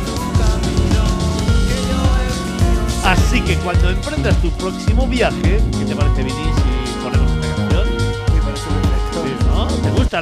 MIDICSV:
0, 0, Header, 1, 6, 480
1, 0, Start_track
1, 0, Tempo, 566038
1, 1258, Time_signature, 4, 2, 24, 8
1, 8552, End_track
2, 0, Start_track
2, 0, Title_t, "Analog synth pad"
2, 0, Program_c, 0, 89
2, 0, Note_on_c, 0, 54, 82
2, 0, Note_on_c, 0, 77, 73
2, 0, Note_on_c, 0, 85, 91
2, 4825, Note_off_c, 0, 77, 0
2, 4825, Note_off_c, 0, 85, 0
2, 4826, Note_off_c, 0, 54, 0
2, 4858, Note_on_c, 0, 78, 74
2, 4859, Note_on_c, 0, 70, 79
2, 4861, Note_on_c, 0, 84, 86
2, 8552, Note_off_c, 0, 70, 0
2, 8552, Note_off_c, 0, 78, 0
2, 8552, Note_off_c, 0, 84, 0
2, 8552, End_track
3, 0, Start_track
3, 0, Title_t, "Tenor saxophone"
3, 0, Program_c, 1, 66
3, 0, Note_on_c, 1, 73, 126
3, 539, Note_off_c, 1, 73, 0
3, 1260, Note_on_c, 1, 70, 117
3, 1502, Note_on_c, 1, 68, 105
3, 1515, Note_off_c, 1, 70, 0
3, 1733, Note_off_c, 1, 68, 0
3, 1738, Note_on_c, 1, 66, 104
3, 2185, Note_off_c, 1, 66, 0
3, 2219, Note_on_c, 1, 65, 103
3, 2697, Note_on_c, 1, 68, 102
3, 2710, Note_off_c, 1, 65, 0
3, 2934, Note_on_c, 1, 70, 102
3, 2947, Note_off_c, 1, 68, 0
3, 3416, Note_off_c, 1, 70, 0
3, 5099, Note_on_c, 1, 66, 97
3, 5207, Note_off_c, 1, 66, 0
3, 5342, Note_on_c, 1, 66, 95
3, 5583, Note_on_c, 1, 68, 106
3, 5596, Note_off_c, 1, 66, 0
3, 6064, Note_on_c, 1, 70, 123
3, 6077, Note_off_c, 1, 68, 0
3, 7026, Note_on_c, 1, 68, 110
3, 7038, Note_off_c, 1, 70, 0
3, 8552, Note_off_c, 1, 68, 0
3, 8552, End_track
4, 0, Start_track
4, 0, Title_t, "Tine electric piano"
4, 0, Program_c, 2, 4
4, 52, Note_on_c, 2, 54, 90
4, 55, Note_on_c, 2, 58, 83
4, 55, Note_on_c, 2, 61, 81
4, 60, Note_on_c, 2, 63, 80
4, 61, Note_on_c, 2, 66, 94
4, 507, Note_off_c, 2, 54, 0
4, 508, Note_off_c, 2, 58, 0
4, 508, Note_off_c, 2, 61, 0
4, 510, Note_off_c, 2, 63, 0
4, 511, Note_off_c, 2, 66, 0
4, 531, Note_on_c, 2, 54, 96
4, 535, Note_on_c, 2, 58, 87
4, 540, Note_on_c, 2, 61, 91
4, 544, Note_on_c, 2, 63, 92
4, 548, Note_on_c, 2, 65, 110
4, 1106, Note_off_c, 2, 54, 0
4, 1108, Note_off_c, 2, 58, 0
4, 1110, Note_off_c, 2, 61, 0
4, 1113, Note_off_c, 2, 63, 0
4, 1114, Note_off_c, 2, 65, 0
4, 1130, Note_on_c, 2, 54, 83
4, 1133, Note_on_c, 2, 58, 76
4, 1137, Note_on_c, 2, 61, 75
4, 1142, Note_on_c, 2, 63, 75
4, 1145, Note_on_c, 2, 68, 92
4, 1945, Note_off_c, 2, 54, 0
4, 1947, Note_off_c, 2, 58, 0
4, 1949, Note_off_c, 2, 61, 0
4, 1951, Note_off_c, 2, 63, 0
4, 1953, Note_off_c, 2, 68, 0
4, 1976, Note_on_c, 2, 54, 73
4, 1979, Note_on_c, 2, 58, 68
4, 1981, Note_on_c, 2, 61, 68
4, 1983, Note_on_c, 2, 63, 67
4, 1984, Note_on_c, 2, 65, 81
4, 2189, Note_off_c, 2, 54, 0
4, 2190, Note_off_c, 2, 58, 0
4, 2191, Note_off_c, 2, 61, 0
4, 2192, Note_off_c, 2, 63, 0
4, 2193, Note_off_c, 2, 65, 0
4, 2217, Note_on_c, 2, 54, 81
4, 2220, Note_on_c, 2, 58, 77
4, 2220, Note_on_c, 2, 61, 76
4, 2223, Note_on_c, 2, 63, 75
4, 2226, Note_on_c, 2, 65, 90
4, 2324, Note_off_c, 2, 54, 0
4, 2325, Note_off_c, 2, 58, 0
4, 2325, Note_off_c, 2, 61, 0
4, 2327, Note_off_c, 2, 63, 0
4, 2328, Note_off_c, 2, 65, 0
4, 2814, Note_on_c, 2, 54, 86
4, 2815, Note_on_c, 2, 58, 78
4, 2819, Note_on_c, 2, 61, 76
4, 2821, Note_on_c, 2, 63, 80
4, 2823, Note_on_c, 2, 65, 95
4, 2922, Note_off_c, 2, 54, 0
4, 2923, Note_off_c, 2, 58, 0
4, 2925, Note_off_c, 2, 61, 0
4, 2926, Note_off_c, 2, 63, 0
4, 2927, Note_off_c, 2, 65, 0
4, 3889, Note_on_c, 2, 54, 87
4, 3891, Note_on_c, 2, 58, 82
4, 3895, Note_on_c, 2, 61, 78
4, 3896, Note_on_c, 2, 63, 81
4, 3896, Note_on_c, 2, 66, 96
4, 4345, Note_off_c, 2, 54, 0
4, 4346, Note_off_c, 2, 58, 0
4, 4348, Note_off_c, 2, 61, 0
4, 4349, Note_off_c, 2, 63, 0
4, 4349, Note_off_c, 2, 66, 0
4, 4491, Note_on_c, 2, 54, 85
4, 4492, Note_on_c, 2, 58, 79
4, 4494, Note_on_c, 2, 61, 80
4, 4497, Note_on_c, 2, 63, 78
4, 4498, Note_on_c, 2, 65, 94
4, 4664, Note_off_c, 2, 54, 0
4, 4665, Note_off_c, 2, 58, 0
4, 4666, Note_off_c, 2, 61, 0
4, 4667, Note_off_c, 2, 63, 0
4, 4668, Note_off_c, 2, 65, 0
4, 4729, Note_on_c, 2, 56, 85
4, 4732, Note_on_c, 2, 58, 77
4, 4736, Note_on_c, 2, 60, 78
4, 4740, Note_on_c, 2, 63, 77
4, 4744, Note_on_c, 2, 66, 95
4, 5785, Note_off_c, 2, 56, 0
4, 5787, Note_off_c, 2, 58, 0
4, 5788, Note_off_c, 2, 60, 0
4, 5791, Note_off_c, 2, 63, 0
4, 5793, Note_off_c, 2, 66, 0
4, 5813, Note_on_c, 2, 56, 74
4, 5816, Note_on_c, 2, 58, 68
4, 5818, Note_on_c, 2, 60, 66
4, 5821, Note_on_c, 2, 63, 66
4, 5823, Note_on_c, 2, 66, 78
4, 6027, Note_off_c, 2, 56, 0
4, 6028, Note_off_c, 2, 58, 0
4, 6030, Note_off_c, 2, 60, 0
4, 6031, Note_off_c, 2, 63, 0
4, 6032, Note_off_c, 2, 66, 0
4, 6051, Note_on_c, 2, 56, 80
4, 6051, Note_on_c, 2, 58, 73
4, 6053, Note_on_c, 2, 60, 77
4, 6056, Note_on_c, 2, 63, 75
4, 6058, Note_on_c, 2, 66, 92
4, 6161, Note_off_c, 2, 56, 0
4, 6161, Note_off_c, 2, 58, 0
4, 6162, Note_off_c, 2, 60, 0
4, 6163, Note_off_c, 2, 63, 0
4, 6164, Note_off_c, 2, 66, 0
4, 6652, Note_on_c, 2, 56, 87
4, 6656, Note_on_c, 2, 58, 78
4, 6657, Note_on_c, 2, 60, 80
4, 6660, Note_on_c, 2, 63, 78
4, 6661, Note_on_c, 2, 65, 91
4, 6761, Note_off_c, 2, 56, 0
4, 6763, Note_off_c, 2, 58, 0
4, 6764, Note_off_c, 2, 60, 0
4, 6765, Note_off_c, 2, 63, 0
4, 6766, Note_off_c, 2, 65, 0
4, 7732, Note_on_c, 2, 56, 87
4, 7734, Note_on_c, 2, 58, 82
4, 7737, Note_on_c, 2, 60, 80
4, 7739, Note_on_c, 2, 63, 79
4, 7742, Note_on_c, 2, 68, 95
4, 8186, Note_off_c, 2, 56, 0
4, 8188, Note_off_c, 2, 58, 0
4, 8189, Note_off_c, 2, 60, 0
4, 8190, Note_off_c, 2, 63, 0
4, 8191, Note_off_c, 2, 68, 0
4, 8208, Note_on_c, 2, 56, 96
4, 8211, Note_on_c, 2, 58, 91
4, 8215, Note_on_c, 2, 60, 89
4, 8222, Note_on_c, 2, 63, 90
4, 8223, Note_on_c, 2, 66, 107
4, 8552, Note_off_c, 2, 56, 0
4, 8552, Note_off_c, 2, 58, 0
4, 8552, Note_off_c, 2, 60, 0
4, 8552, Note_off_c, 2, 63, 0
4, 8552, Note_off_c, 2, 66, 0
4, 8552, End_track
5, 0, Start_track
5, 0, Title_t, "Analog synth bass"
5, 0, Program_c, 3, 38
5, 298, Note_on_c, 3, 34, 102
5, 620, Note_off_c, 3, 34, 0
5, 656, Note_on_c, 3, 27, 103
5, 753, Note_off_c, 3, 27, 0
5, 1017, Note_on_c, 3, 39, 98
5, 1114, Note_off_c, 3, 39, 0
5, 1258, Note_on_c, 3, 39, 98
5, 1354, Note_off_c, 3, 39, 0
5, 1376, Note_on_c, 3, 27, 79
5, 1474, Note_off_c, 3, 27, 0
5, 1617, Note_on_c, 3, 37, 100
5, 1714, Note_off_c, 3, 37, 0
5, 2215, Note_on_c, 3, 34, 105
5, 2538, Note_off_c, 3, 34, 0
5, 2577, Note_on_c, 3, 27, 105
5, 2674, Note_off_c, 3, 27, 0
5, 2935, Note_on_c, 3, 39, 97
5, 3033, Note_off_c, 3, 39, 0
5, 3176, Note_on_c, 3, 39, 99
5, 3273, Note_off_c, 3, 39, 0
5, 3296, Note_on_c, 3, 27, 81
5, 3393, Note_off_c, 3, 27, 0
5, 3536, Note_on_c, 3, 37, 104
5, 3633, Note_off_c, 3, 37, 0
5, 4135, Note_on_c, 3, 34, 106
5, 4459, Note_off_c, 3, 34, 0
5, 4499, Note_on_c, 3, 37, 44
5, 4595, Note_off_c, 3, 37, 0
5, 4616, Note_on_c, 3, 37, 80
5, 4713, Note_off_c, 3, 37, 0
5, 4738, Note_on_c, 3, 34, 90
5, 4835, Note_off_c, 3, 34, 0
5, 4860, Note_on_c, 3, 44, 93
5, 5052, Note_off_c, 3, 44, 0
5, 5097, Note_on_c, 3, 32, 98
5, 5194, Note_off_c, 3, 32, 0
5, 5224, Note_on_c, 3, 44, 79
5, 5317, Note_off_c, 3, 44, 0
5, 5465, Note_on_c, 3, 30, 101
5, 5558, Note_off_c, 3, 30, 0
5, 6060, Note_on_c, 3, 39, 104
5, 6381, Note_off_c, 3, 39, 0
5, 6421, Note_on_c, 3, 44, 101
5, 6516, Note_off_c, 3, 44, 0
5, 6780, Note_on_c, 3, 32, 95
5, 6876, Note_off_c, 3, 32, 0
5, 7021, Note_on_c, 3, 32, 100
5, 7116, Note_off_c, 3, 32, 0
5, 7139, Note_on_c, 3, 44, 79
5, 7235, Note_off_c, 3, 44, 0
5, 7379, Note_on_c, 3, 30, 101
5, 7475, Note_off_c, 3, 30, 0
5, 7980, Note_on_c, 3, 39, 105
5, 8301, Note_off_c, 3, 39, 0
5, 8339, Note_on_c, 3, 44, 103
5, 8435, Note_off_c, 3, 44, 0
5, 8552, End_track
6, 0, Start_track
6, 0, Title_t, "Drums"
6, 56, Note_on_c, 9, 46, 107
6, 62, Note_on_c, 9, 54, 76
6, 141, Note_off_c, 9, 46, 0
6, 147, Note_off_c, 9, 54, 0
6, 177, Note_on_c, 9, 42, 40
6, 183, Note_on_c, 9, 54, 32
6, 262, Note_off_c, 9, 42, 0
6, 268, Note_off_c, 9, 54, 0
6, 296, Note_on_c, 9, 42, 67
6, 298, Note_on_c, 9, 36, 120
6, 302, Note_on_c, 9, 54, 43
6, 380, Note_off_c, 9, 42, 0
6, 383, Note_off_c, 9, 36, 0
6, 386, Note_off_c, 9, 54, 0
6, 417, Note_on_c, 9, 42, 40
6, 423, Note_on_c, 9, 54, 22
6, 502, Note_off_c, 9, 42, 0
6, 508, Note_off_c, 9, 54, 0
6, 536, Note_on_c, 9, 46, 108
6, 542, Note_on_c, 9, 54, 73
6, 621, Note_off_c, 9, 46, 0
6, 627, Note_off_c, 9, 54, 0
6, 655, Note_on_c, 9, 42, 40
6, 661, Note_on_c, 9, 54, 32
6, 739, Note_off_c, 9, 42, 0
6, 745, Note_off_c, 9, 54, 0
6, 772, Note_on_c, 9, 38, 122
6, 775, Note_on_c, 9, 42, 66
6, 778, Note_on_c, 9, 36, 123
6, 782, Note_on_c, 9, 54, 43
6, 857, Note_off_c, 9, 38, 0
6, 860, Note_off_c, 9, 42, 0
6, 862, Note_off_c, 9, 36, 0
6, 866, Note_off_c, 9, 54, 0
6, 895, Note_on_c, 9, 42, 40
6, 901, Note_on_c, 9, 54, 21
6, 979, Note_off_c, 9, 42, 0
6, 985, Note_off_c, 9, 54, 0
6, 1016, Note_on_c, 9, 46, 106
6, 1022, Note_on_c, 9, 54, 72
6, 1101, Note_off_c, 9, 46, 0
6, 1107, Note_off_c, 9, 54, 0
6, 1137, Note_on_c, 9, 42, 40
6, 1143, Note_on_c, 9, 54, 32
6, 1221, Note_off_c, 9, 42, 0
6, 1227, Note_off_c, 9, 54, 0
6, 1257, Note_on_c, 9, 36, 126
6, 1257, Note_on_c, 9, 42, 65
6, 1263, Note_on_c, 9, 54, 43
6, 1342, Note_off_c, 9, 36, 0
6, 1342, Note_off_c, 9, 42, 0
6, 1348, Note_off_c, 9, 54, 0
6, 1379, Note_on_c, 9, 42, 39
6, 1385, Note_on_c, 9, 54, 21
6, 1464, Note_off_c, 9, 42, 0
6, 1470, Note_off_c, 9, 54, 0
6, 1497, Note_on_c, 9, 46, 114
6, 1503, Note_on_c, 9, 54, 76
6, 1582, Note_off_c, 9, 46, 0
6, 1588, Note_off_c, 9, 54, 0
6, 1618, Note_on_c, 9, 42, 38
6, 1624, Note_on_c, 9, 54, 32
6, 1703, Note_off_c, 9, 42, 0
6, 1709, Note_off_c, 9, 54, 0
6, 1733, Note_on_c, 9, 38, 124
6, 1736, Note_on_c, 9, 36, 127
6, 1736, Note_on_c, 9, 42, 63
6, 1742, Note_on_c, 9, 54, 42
6, 1818, Note_off_c, 9, 38, 0
6, 1821, Note_off_c, 9, 36, 0
6, 1821, Note_off_c, 9, 42, 0
6, 1827, Note_off_c, 9, 54, 0
6, 1857, Note_on_c, 9, 42, 39
6, 1863, Note_on_c, 9, 54, 21
6, 1942, Note_off_c, 9, 42, 0
6, 1948, Note_off_c, 9, 54, 0
6, 1977, Note_on_c, 9, 46, 114
6, 1983, Note_on_c, 9, 54, 76
6, 2061, Note_off_c, 9, 46, 0
6, 2067, Note_off_c, 9, 54, 0
6, 2097, Note_on_c, 9, 42, 38
6, 2103, Note_on_c, 9, 54, 32
6, 2181, Note_off_c, 9, 42, 0
6, 2187, Note_off_c, 9, 54, 0
6, 2216, Note_on_c, 9, 36, 125
6, 2216, Note_on_c, 9, 42, 62
6, 2222, Note_on_c, 9, 54, 43
6, 2301, Note_off_c, 9, 36, 0
6, 2301, Note_off_c, 9, 42, 0
6, 2307, Note_off_c, 9, 54, 0
6, 2338, Note_on_c, 9, 42, 38
6, 2344, Note_on_c, 9, 54, 21
6, 2423, Note_off_c, 9, 42, 0
6, 2429, Note_off_c, 9, 54, 0
6, 2458, Note_on_c, 9, 46, 110
6, 2464, Note_on_c, 9, 54, 73
6, 2543, Note_off_c, 9, 46, 0
6, 2549, Note_off_c, 9, 54, 0
6, 2578, Note_on_c, 9, 42, 37
6, 2584, Note_on_c, 9, 54, 31
6, 2663, Note_off_c, 9, 42, 0
6, 2669, Note_off_c, 9, 54, 0
6, 2693, Note_on_c, 9, 38, 125
6, 2696, Note_on_c, 9, 36, 126
6, 2696, Note_on_c, 9, 42, 64
6, 2702, Note_on_c, 9, 54, 41
6, 2778, Note_off_c, 9, 38, 0
6, 2780, Note_off_c, 9, 36, 0
6, 2781, Note_off_c, 9, 42, 0
6, 2787, Note_off_c, 9, 54, 0
6, 2816, Note_on_c, 9, 42, 40
6, 2822, Note_on_c, 9, 54, 21
6, 2901, Note_off_c, 9, 42, 0
6, 2907, Note_off_c, 9, 54, 0
6, 2936, Note_on_c, 9, 46, 111
6, 2942, Note_on_c, 9, 54, 72
6, 3021, Note_off_c, 9, 46, 0
6, 3027, Note_off_c, 9, 54, 0
6, 3057, Note_on_c, 9, 42, 38
6, 3063, Note_on_c, 9, 54, 32
6, 3142, Note_off_c, 9, 42, 0
6, 3148, Note_off_c, 9, 54, 0
6, 3175, Note_on_c, 9, 36, 125
6, 3176, Note_on_c, 9, 42, 64
6, 3182, Note_on_c, 9, 54, 44
6, 3260, Note_off_c, 9, 36, 0
6, 3261, Note_off_c, 9, 42, 0
6, 3267, Note_off_c, 9, 54, 0
6, 3297, Note_on_c, 9, 42, 38
6, 3303, Note_on_c, 9, 54, 21
6, 3381, Note_off_c, 9, 42, 0
6, 3387, Note_off_c, 9, 54, 0
6, 3416, Note_on_c, 9, 46, 111
6, 3422, Note_on_c, 9, 54, 77
6, 3501, Note_off_c, 9, 46, 0
6, 3507, Note_off_c, 9, 54, 0
6, 3533, Note_on_c, 9, 38, 37
6, 3536, Note_on_c, 9, 42, 36
6, 3543, Note_on_c, 9, 54, 33
6, 3618, Note_off_c, 9, 38, 0
6, 3621, Note_off_c, 9, 42, 0
6, 3627, Note_off_c, 9, 54, 0
6, 3653, Note_on_c, 9, 38, 115
6, 3655, Note_on_c, 9, 36, 124
6, 3657, Note_on_c, 9, 42, 63
6, 3663, Note_on_c, 9, 54, 42
6, 3738, Note_off_c, 9, 38, 0
6, 3740, Note_off_c, 9, 36, 0
6, 3741, Note_off_c, 9, 42, 0
6, 3747, Note_off_c, 9, 54, 0
6, 3777, Note_on_c, 9, 46, 62
6, 3783, Note_on_c, 9, 54, 21
6, 3862, Note_off_c, 9, 46, 0
6, 3868, Note_off_c, 9, 54, 0
6, 3897, Note_on_c, 9, 46, 109
6, 3903, Note_on_c, 9, 54, 78
6, 3982, Note_off_c, 9, 46, 0
6, 3988, Note_off_c, 9, 54, 0
6, 4017, Note_on_c, 9, 42, 37
6, 4023, Note_on_c, 9, 54, 32
6, 4102, Note_off_c, 9, 42, 0
6, 4108, Note_off_c, 9, 54, 0
6, 4134, Note_on_c, 9, 42, 62
6, 4135, Note_on_c, 9, 36, 125
6, 4140, Note_on_c, 9, 54, 44
6, 4219, Note_off_c, 9, 42, 0
6, 4220, Note_off_c, 9, 36, 0
6, 4225, Note_off_c, 9, 54, 0
6, 4255, Note_on_c, 9, 42, 38
6, 4261, Note_on_c, 9, 54, 22
6, 4340, Note_off_c, 9, 42, 0
6, 4346, Note_off_c, 9, 54, 0
6, 4376, Note_on_c, 9, 46, 112
6, 4382, Note_on_c, 9, 54, 77
6, 4461, Note_off_c, 9, 46, 0
6, 4467, Note_off_c, 9, 54, 0
6, 4496, Note_on_c, 9, 42, 38
6, 4502, Note_on_c, 9, 54, 32
6, 4581, Note_off_c, 9, 42, 0
6, 4587, Note_off_c, 9, 54, 0
6, 4612, Note_on_c, 9, 38, 117
6, 4616, Note_on_c, 9, 36, 122
6, 4616, Note_on_c, 9, 42, 63
6, 4622, Note_on_c, 9, 54, 43
6, 4697, Note_off_c, 9, 38, 0
6, 4700, Note_off_c, 9, 42, 0
6, 4701, Note_off_c, 9, 36, 0
6, 4706, Note_off_c, 9, 54, 0
6, 4737, Note_on_c, 9, 42, 38
6, 4743, Note_on_c, 9, 54, 22
6, 4822, Note_off_c, 9, 42, 0
6, 4828, Note_off_c, 9, 54, 0
6, 4857, Note_on_c, 9, 46, 104
6, 4863, Note_on_c, 9, 54, 72
6, 4942, Note_off_c, 9, 46, 0
6, 4948, Note_off_c, 9, 54, 0
6, 4977, Note_on_c, 9, 42, 38
6, 4983, Note_on_c, 9, 54, 32
6, 5061, Note_off_c, 9, 42, 0
6, 5067, Note_off_c, 9, 54, 0
6, 5094, Note_on_c, 9, 42, 63
6, 5097, Note_on_c, 9, 36, 115
6, 5100, Note_on_c, 9, 54, 46
6, 5179, Note_off_c, 9, 42, 0
6, 5182, Note_off_c, 9, 36, 0
6, 5185, Note_off_c, 9, 54, 0
6, 5217, Note_on_c, 9, 42, 38
6, 5223, Note_on_c, 9, 54, 22
6, 5302, Note_off_c, 9, 42, 0
6, 5308, Note_off_c, 9, 54, 0
6, 5335, Note_on_c, 9, 46, 113
6, 5341, Note_on_c, 9, 54, 83
6, 5420, Note_off_c, 9, 46, 0
6, 5426, Note_off_c, 9, 54, 0
6, 5456, Note_on_c, 9, 42, 37
6, 5462, Note_on_c, 9, 54, 33
6, 5540, Note_off_c, 9, 42, 0
6, 5546, Note_off_c, 9, 54, 0
6, 5573, Note_on_c, 9, 38, 113
6, 5577, Note_on_c, 9, 42, 63
6, 5578, Note_on_c, 9, 36, 121
6, 5583, Note_on_c, 9, 54, 45
6, 5658, Note_off_c, 9, 38, 0
6, 5662, Note_off_c, 9, 42, 0
6, 5663, Note_off_c, 9, 36, 0
6, 5668, Note_off_c, 9, 54, 0
6, 5697, Note_on_c, 9, 42, 38
6, 5703, Note_on_c, 9, 54, 22
6, 5781, Note_off_c, 9, 42, 0
6, 5787, Note_off_c, 9, 54, 0
6, 5816, Note_on_c, 9, 46, 106
6, 5822, Note_on_c, 9, 54, 81
6, 5901, Note_off_c, 9, 46, 0
6, 5907, Note_off_c, 9, 54, 0
6, 5938, Note_on_c, 9, 42, 37
6, 5944, Note_on_c, 9, 54, 35
6, 6022, Note_off_c, 9, 42, 0
6, 6028, Note_off_c, 9, 54, 0
6, 6055, Note_on_c, 9, 42, 64
6, 6059, Note_on_c, 9, 36, 120
6, 6061, Note_on_c, 9, 54, 45
6, 6140, Note_off_c, 9, 42, 0
6, 6144, Note_off_c, 9, 36, 0
6, 6146, Note_off_c, 9, 54, 0
6, 6175, Note_on_c, 9, 42, 38
6, 6181, Note_on_c, 9, 54, 23
6, 6260, Note_off_c, 9, 42, 0
6, 6266, Note_off_c, 9, 54, 0
6, 6296, Note_on_c, 9, 46, 104
6, 6302, Note_on_c, 9, 54, 78
6, 6381, Note_off_c, 9, 46, 0
6, 6387, Note_off_c, 9, 54, 0
6, 6417, Note_on_c, 9, 42, 39
6, 6423, Note_on_c, 9, 54, 34
6, 6501, Note_off_c, 9, 42, 0
6, 6507, Note_off_c, 9, 54, 0
6, 6533, Note_on_c, 9, 38, 114
6, 6536, Note_on_c, 9, 42, 65
6, 6539, Note_on_c, 9, 36, 119
6, 6542, Note_on_c, 9, 54, 44
6, 6618, Note_off_c, 9, 38, 0
6, 6621, Note_off_c, 9, 42, 0
6, 6624, Note_off_c, 9, 36, 0
6, 6627, Note_off_c, 9, 54, 0
6, 6657, Note_on_c, 9, 42, 38
6, 6663, Note_on_c, 9, 54, 22
6, 6742, Note_off_c, 9, 42, 0
6, 6748, Note_off_c, 9, 54, 0
6, 6776, Note_on_c, 9, 46, 101
6, 6782, Note_on_c, 9, 54, 78
6, 6860, Note_off_c, 9, 46, 0
6, 6866, Note_off_c, 9, 54, 0
6, 6896, Note_on_c, 9, 42, 39
6, 6902, Note_on_c, 9, 54, 33
6, 6980, Note_off_c, 9, 42, 0
6, 6986, Note_off_c, 9, 54, 0
6, 7016, Note_on_c, 9, 42, 67
6, 7020, Note_on_c, 9, 36, 116
6, 7022, Note_on_c, 9, 54, 47
6, 7101, Note_off_c, 9, 42, 0
6, 7105, Note_off_c, 9, 36, 0
6, 7107, Note_off_c, 9, 54, 0
6, 7135, Note_on_c, 9, 42, 39
6, 7141, Note_on_c, 9, 54, 23
6, 7220, Note_off_c, 9, 42, 0
6, 7226, Note_off_c, 9, 54, 0
6, 7257, Note_on_c, 9, 46, 108
6, 7263, Note_on_c, 9, 54, 86
6, 7342, Note_off_c, 9, 46, 0
6, 7348, Note_off_c, 9, 54, 0
6, 7374, Note_on_c, 9, 38, 35
6, 7377, Note_on_c, 9, 42, 39
6, 7383, Note_on_c, 9, 54, 35
6, 7459, Note_off_c, 9, 38, 0
6, 7462, Note_off_c, 9, 42, 0
6, 7468, Note_off_c, 9, 54, 0
6, 7492, Note_on_c, 9, 38, 112
6, 7496, Note_on_c, 9, 42, 65
6, 7500, Note_on_c, 9, 36, 116
6, 7502, Note_on_c, 9, 54, 45
6, 7577, Note_off_c, 9, 38, 0
6, 7581, Note_off_c, 9, 42, 0
6, 7585, Note_off_c, 9, 36, 0
6, 7587, Note_off_c, 9, 54, 0
6, 7618, Note_on_c, 9, 46, 59
6, 7624, Note_on_c, 9, 54, 23
6, 7703, Note_off_c, 9, 46, 0
6, 7709, Note_off_c, 9, 54, 0
6, 7737, Note_on_c, 9, 46, 101
6, 7743, Note_on_c, 9, 54, 84
6, 7822, Note_off_c, 9, 46, 0
6, 7828, Note_off_c, 9, 54, 0
6, 7857, Note_on_c, 9, 42, 38
6, 7863, Note_on_c, 9, 54, 34
6, 7942, Note_off_c, 9, 42, 0
6, 7948, Note_off_c, 9, 54, 0
6, 7978, Note_on_c, 9, 42, 65
6, 7980, Note_on_c, 9, 36, 116
6, 7984, Note_on_c, 9, 54, 47
6, 8063, Note_off_c, 9, 42, 0
6, 8065, Note_off_c, 9, 36, 0
6, 8069, Note_off_c, 9, 54, 0
6, 8098, Note_on_c, 9, 42, 38
6, 8104, Note_on_c, 9, 54, 23
6, 8183, Note_off_c, 9, 42, 0
6, 8189, Note_off_c, 9, 54, 0
6, 8218, Note_on_c, 9, 46, 100
6, 8224, Note_on_c, 9, 54, 82
6, 8303, Note_off_c, 9, 46, 0
6, 8309, Note_off_c, 9, 54, 0
6, 8339, Note_on_c, 9, 42, 39
6, 8345, Note_on_c, 9, 54, 34
6, 8424, Note_off_c, 9, 42, 0
6, 8430, Note_off_c, 9, 54, 0
6, 8455, Note_on_c, 9, 38, 112
6, 8459, Note_on_c, 9, 42, 66
6, 8460, Note_on_c, 9, 36, 116
6, 8465, Note_on_c, 9, 54, 47
6, 8540, Note_off_c, 9, 38, 0
6, 8543, Note_off_c, 9, 42, 0
6, 8545, Note_off_c, 9, 36, 0
6, 8549, Note_off_c, 9, 54, 0
6, 8552, End_track
0, 0, End_of_file